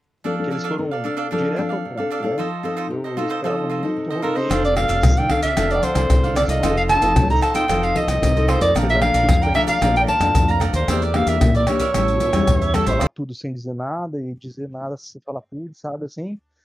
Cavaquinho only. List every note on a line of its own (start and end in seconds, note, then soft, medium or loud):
0.24 0.49 D4 medium
0.24 0.50 A4 medium
0.24 0.50 D5 medium
0.24 0.51 F5 medium
0.50 0.63 D4 soft
0.50 0.63 A4 soft
0.50 0.63 D5 soft
0.50 0.64 F5 soft
0.64 0.73 D4 medium
0.64 0.73 A4 medium
0.64 0.74 D5 medium
0.64 0.74 F5 medium
0.91 1.03 A4 soft
0.91 1.04 D5 soft
0.91 1.04 F5 soft
1.04 1.15 D4 soft
1.04 1.16 A4 medium
1.04 1.16 D5 medium
1.04 1.17 F5 medium
1.17 1.26 D4 medium
1.17 1.26 A4 medium
1.17 1.27 D5 medium
1.17 1.27 F5 medium
1.31 1.55 D4 medium
1.31 1.56 A4 medium
1.31 1.56 D5 medium
1.31 1.57 F5 medium
1.56 1.69 D4 soft
1.56 1.70 A4 soft
1.56 1.69 D5 soft
1.56 1.68 F5 soft
1.69 1.97 A4 soft
1.69 1.96 D5 soft
1.69 1.96 F5 soft
1.98 2.10 A4 soft
1.98 2.10 D5 soft
1.98 2.10 F5 soft
2.10 2.23 D4 medium
2.10 2.23 A4 soft
2.10 2.23 D5 medium
2.10 2.21 F5 medium
2.23 2.37 A4 soft
2.23 2.36 D5 soft
2.23 2.36 F5 soft
2.38 2.62 F4 medium
2.38 2.63 A4 medium
2.38 2.64 C5 medium
2.38 2.64 D#5 medium
2.63 2.75 F4 soft
2.63 2.76 A4 soft
2.63 2.76 C5 medium
2.63 2.77 D#5 medium
2.76 2.86 F4 soft
2.76 2.86 A4 medium
2.76 2.86 C5 medium
2.76 2.87 D#5 medium
3.04 3.17 A4 soft
3.04 3.17 C5 soft
3.04 3.16 D#5 soft
3.17 3.28 F4 medium
3.17 3.29 A4 medium
3.17 3.29 C5 medium
3.17 3.30 D#5 medium
3.30 3.39 F4 medium
3.30 3.39 A4 medium
3.30 3.40 C5 medium
3.30 3.40 D#5 medium
3.44 3.68 F4 medium
3.44 3.69 A4 medium
3.44 3.70 C5 medium
3.44 3.70 D#5 medium
3.69 3.82 F4 soft
3.69 3.83 A4 soft
3.69 3.83 C5 soft
3.69 3.82 D#5 soft
3.83 4.10 A4 soft
3.83 4.09 C5 soft
3.83 4.09 D#5 soft
4.10 4.22 A4 soft
4.10 4.22 C5 soft
4.10 4.23 D#5 soft
4.22 4.35 F4 medium
4.22 4.36 A4 medium
4.22 4.35 C5 medium
4.22 4.34 D#5 medium
4.35 4.49 A4 soft
4.35 4.49 C5 soft
4.35 4.48 D#5 soft
4.50 4.74 D4 medium
4.50 4.75 A4 medium
4.50 4.76 D5 medium
4.50 4.76 F5 medium
4.76 4.87 D4 soft
4.76 4.87 A4 soft
4.76 4.88 D5 medium
4.76 4.88 F5 medium
4.88 4.98 D4 medium
4.88 4.98 A4 medium
4.88 4.99 D5 medium
4.88 4.99 F5 medium
5.17 5.29 A4 soft
5.17 5.30 D5 soft
5.17 5.29 F5 soft
5.29 5.41 D4 medium
5.29 5.42 A4 medium
5.29 5.42 D5 medium
5.29 5.42 F5 medium
5.42 5.52 D4 medium
5.42 5.52 A4 medium
5.42 5.52 D5 medium
5.42 5.52 F5 medium
5.57 5.81 D4 medium
5.57 5.82 A4 medium
5.57 5.83 D5 medium
5.57 5.83 F5 medium
5.83 5.95 D4 soft
5.83 5.96 A4 soft
5.83 5.95 D5 medium
5.83 5.94 F5 medium
5.96 6.23 A4 soft
5.96 6.22 D5 soft
5.96 6.22 F5 soft
6.23 6.35 A4 soft
6.23 6.35 D5 soft
6.23 6.35 F5 soft
6.35 6.48 D4 medium
6.35 6.48 A4 medium
6.35 6.48 D5 medium
6.35 6.47 F5 medium
6.48 6.62 A4 soft
6.48 6.62 D5 soft
6.48 6.61 F5 soft
6.63 6.87 F4 medium
6.63 6.88 A4 medium
6.63 6.89 C5 medium
6.63 6.89 D#5 medium
6.88 7.00 F4 soft
6.88 7.01 A4 medium
6.88 7.01 C5 medium
6.88 7.02 D#5 medium
7.01 7.11 F4 medium
7.01 7.12 A4 medium
7.01 7.12 C5 medium
7.01 7.12 D#5 medium
7.30 7.41 A4 soft
7.30 7.42 C5 soft
7.30 7.42 D#5 soft
7.41 7.53 F4 medium
7.41 7.53 A4 medium
7.41 7.54 C5 medium
7.41 7.54 D#5 medium
7.54 7.64 F4 medium
7.54 7.64 A4 medium
7.54 7.65 C5 medium
7.54 7.65 D#5 medium
7.68 7.94 F4 medium
7.68 7.94 A4 medium
7.68 7.95 C5 medium
7.68 7.95 D#5 medium
7.95 8.08 F4 soft
7.95 8.08 A4 soft
7.95 8.07 C5 soft
7.95 8.06 D#5 medium
8.08 8.35 A4 soft
8.08 8.34 C5 soft
8.08 8.34 D#5 soft
8.36 8.47 A4 soft
8.36 8.48 C5 soft
8.36 8.48 D#5 soft
8.48 8.61 F4 medium
8.48 8.61 A4 medium
8.48 8.61 C5 medium
8.48 8.59 D#5 medium
8.61 8.73 A4 soft
8.61 8.74 C5 soft
8.61 8.74 D#5 medium
8.75 8.99 A4 medium
8.75 9.00 D5 medium
8.75 9.01 F5 medium
8.75 9.01 A#5 medium
9.01 9.13 A4 soft
9.01 9.13 D5 medium
9.01 9.13 F5 soft
9.01 9.14 A#5 medium
9.14 9.24 A4 medium
9.14 9.24 D5 medium
9.14 9.24 F5 medium
9.14 9.24 A#5 medium
9.42 9.54 D5 soft
9.42 9.54 F5 soft
9.42 9.54 A#5 soft
9.54 9.66 A4 medium
9.54 9.66 D5 medium
9.54 9.66 F5 medium
9.54 9.67 A#5 medium
9.67 9.77 A4 medium
9.67 9.77 D5 medium
9.67 9.77 F5 medium
9.67 9.77 A#5 medium
9.81 10.06 A4 medium
9.81 10.07 D5 medium
9.81 10.08 F5 medium
9.81 10.08 A#5 medium
10.07 10.20 A4 soft
10.07 10.21 D5 soft
10.07 10.20 F5 medium
10.07 10.19 A#5 soft
10.20 10.47 D5 soft
10.20 10.47 F5 soft
10.20 10.46 A#5 soft
10.48 10.60 D5 soft
10.48 10.60 F5 soft
10.48 10.60 A#5 medium
10.60 10.73 A4 medium
10.60 10.73 D5 medium
10.60 10.73 F5 medium
10.60 10.72 A#5 medium
10.73 10.87 D5 soft
10.73 10.86 A#5 soft
10.88 11.13 G4 medium
10.88 11.14 A#4 medium
10.88 11.15 D5 medium
10.88 11.14 E5 medium
11.14 11.26 G4 soft
11.14 11.27 A#4 soft
11.14 11.28 D5 soft
11.14 11.27 E5 soft
11.28 11.37 G4 medium
11.28 11.37 A#4 medium
11.28 11.37 D5 medium
11.28 11.37 E5 medium
11.55 11.67 A#4 soft
11.55 11.67 D5 soft
11.55 11.67 E5 soft
11.67 11.78 G4 medium
11.67 11.79 A#4 medium
11.67 11.79 D5 medium
11.67 11.79 E5 medium
11.80 11.89 G4 medium
11.80 11.90 A#4 medium
11.80 11.90 D5 medium
11.80 11.90 E5 medium
11.94 12.19 G4 medium
11.94 12.20 A4 medium
11.94 12.21 C#5 medium
11.94 12.21 E5 medium
12.20 12.33 G4 soft
12.20 12.34 A4 soft
12.20 12.33 C#5 soft
12.20 12.32 E5 medium
12.34 12.61 A4 soft
12.34 12.60 C#5 soft
12.34 12.60 E5 soft
12.61 12.73 A4 soft
12.61 12.74 C#5 soft
12.61 12.73 E5 soft
12.74 12.86 G4 medium
12.74 12.87 A4 medium
12.74 12.86 C#5 medium
12.74 12.85 E5 medium
12.86 13.00 A4 soft
12.86 13.00 C#5 soft
12.86 12.99 E5 soft
13.00 13.07 F4 medium
13.00 13.07 A4 medium
13.00 13.07 C5 medium
13.00 13.07 D5 medium